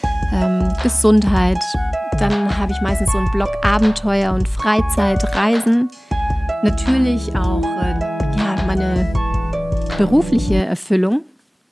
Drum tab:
CC |x-----------------------------------------------------------------------------------------------|------------------------------------------------------------------------------------------------|------------------------------------------------------------------------------------------------|------------------------------------------------------------------------------------------------|
HH |x-----------x-----------x-----------x--x--x--x--x-----------------------x-----------x-----------|x-----------------------x-----------x-----------x-----------x-----------x-----------o-----------|x-----------x-----------x-----------x--x--x--x--x-----------------------x-----------x-----------|x-----------------------x-----------x---x---x---x-----------x---x---x---x-----------o-----------|
CP |------------------------------------------------x-----------------------------------------------|------------------------------------------------x-----------x-----------------------------------|------------------------------------------------x-----------------------------------------------|------------------------------------------------x-----------x-----------------------------------|
BD |o-----------o-----------------------o-----------------------------------------o-----o-----------|------------o-----------------------o-----------------------o-----------------------o-----------|o-----------o-----------------------o-----------------------------------------o-----o-----------|------------o-----------------------o-----------------------------------------------------------|

CC |------------------------------------------------------------------------------------------------|------------------------------------------------------------------------------------------------|------------------------------------------------------------------------------------------------|
HH |x-----------x-----------x-----------x--x--x--x--x-----------------------x-----------x-----------|x-----------------------x-----------x-----------x-----------x-----------x-----------o-----------|x-----------x-----------x-----------x--x--x--x--x-----------------------x-----------x-----------|
CP |------------------------------------------------x-----------------------------------------------|------------------------------------------------x-----------x-----------------------------------|------------------------------------------------x-----------------------------------------------|
BD |o-----------o-----------------------o-----------------------------------------o-----o-----------|------------o-----------------------o-----------------------o-----------------------o-----------|o-----------o-----------------------o-----------------------------------------o-----o-----------|